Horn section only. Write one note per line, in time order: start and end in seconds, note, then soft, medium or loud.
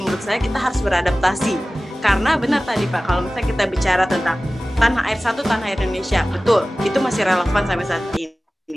0.57 0.68 G3 medium
0.57 0.68 C4 medium
0.57 0.68 E4 medium
0.57 0.68 C5 medium
1.06 1.17 G3 medium
1.06 1.18 C4 medium
1.06 1.17 E4 loud
1.06 1.18 C5 loud
1.39 1.83 G3 loud
1.39 1.83 C4 loud
1.39 1.83 E4 loud
1.39 1.83 C5 loud
3.25 3.36 A3 medium
3.25 3.36 C4 medium
3.25 3.36 F#4 medium
3.25 3.36 C5 loud
3.75 3.86 F#3 medium
3.75 3.86 B3 loud
3.75 3.86 E4 loud
3.75 3.86 B4 loud
4.10 4.32 A3 loud
4.10 4.31 C4 loud
4.10 4.31 F#4 loud
4.10 4.31 C5 loud
5.95 6.06 F#3 medium
5.95 6.06 B3 medium
5.95 6.05 E4 medium
5.95 6.06 B4 medium
6.45 6.56 F#3 medium
6.45 6.56 B3 medium
6.45 6.56 E4 medium
6.45 6.56 B4 loud
6.79 7.00 A3 loud
6.79 7.00 F#4 medium
6.79 7.00 C5 loud
6.79 7.00 F#5 loud
7.45 7.72 B3 loud
7.45 7.72 D4 loud
7.45 7.72 G4 loud
7.45 7.72 D5 loud
7.95 8.09 G3 medium
7.95 8.09 B3 medium
7.95 8.09 F#4 medium
7.95 8.09 B4 medium
8.13 8.17 A3 loud
8.13 8.17 F#4 medium
8.13 8.17 A4 loud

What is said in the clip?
menurut saya kita harus beradaptasi. Karena hmm. benar tadi Pak, kalau misalnya kita bicara tentang tanah air satu, tanah air Indonesia, betul, itu masih relevan sampai saat ini.